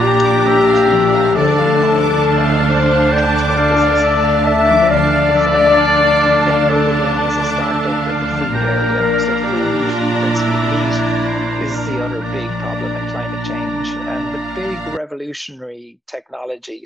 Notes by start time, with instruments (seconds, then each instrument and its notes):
Already playing: double bass section A#1, cello section A#2, harp A#2 F3 A#3 D4 F4 D6, viola section D4, oboe D5, violin section A#5
0.01 clarinet G4, french horn section G4, harp D5, violin section A#5
0.24 harp F4, violin section D6
0.46 harp D5, oboe E5, violin section A#5
0.67 harp D4, violin section F5
0.90 harp F3, violin section D5
1.13 harp A#3, violin section F5
1.35 double bass section D2, cello section D3, harp D3, viola section D4, french horn section A4, clarinet A4, oboe D5, violin section D5 A5
1.57 harp F3, violin section F5
1.79 harp D4, violin section A5
2.01 harp D5, violin section D6
2.23 oboe F5, violin section A5
2.46 harp D5, violin section F5
2.68 french horn section C5, clarinet C5, violin section D5, harp D6
2.91 violin section F5
3.12 french horn section D5, clarinet D5, oboe G5, violin section A5, harp D6
3.35 violin section D6
3.57 oboe F5, violin section A5, harp D6
3.79 violin section F5
4.01 violin section D5, oboe E5
4.24 harp D5, violin section F5
4.44 harp D4, oboe D5, clarinet E5, french horn section E5, violin section A5
4.67 harp F3, violin section D6
4.89 double bass section D2, cello section D3, harp D3, viola section D4, clarinet D5, french horn section D5, oboe F5, violin section A5
5.11 harp D4, violin section F5
5.32 harp F3, violin section D5, oboe E5
5.56 violin section F5
5.77 oboe F5, violin section A5
6.01 violin section D6
6.24 violin section A5
6.48 violin section F5
6.69 clarinet A4, french horn section A4, oboe D5, violin section D5, harp D6
6.93 violin section F5
7.15 violin section A5, harp D6
7.38 harp D5, violin section D6
7.61 oboe E5, violin section A5
7.84 harp D5, violin section F5
8.07 harp D4, violin section D5, oboe F5
8.30 harp F3, violin section F5
8.52 double bass section A#1, harp A#2, cello section A#2, viola section D4, clarinet A#4, french horn section A#4, violin section D5 A#5, oboe G5
8.75 harp A#3
8.99 harp F3, oboe F5
9.21 harp D4
9.43 clarinet G4, french horn section G4, harp D5
9.89 clarinet F4, french horn section F4, harp D5
10.34 clarinet E4, french horn section E4, oboe E5
10.57 harp D6
10.79 oboe D5, harp D5
11.26 oboe C5, harp D5
11.50 harp D4
11.74 harp F3, clarinet D4, french horn section D4, oboe A#4
11.99 harp A#3
12.23 double bass section A#1, cello section A#2, harp A#2, viola section D4, clarinet D4, french horn section D4, oboe D5, violin section D5 A#5
12.49 harp F3
12.74 harp A#3
12.99 harp D4
13.23 violin section D5, harp D5
13.74 harp D5
13.97 violin section E5, harp D6
14.21 harp D5, violin section F5
14.47 harp D6
14.72 harp D5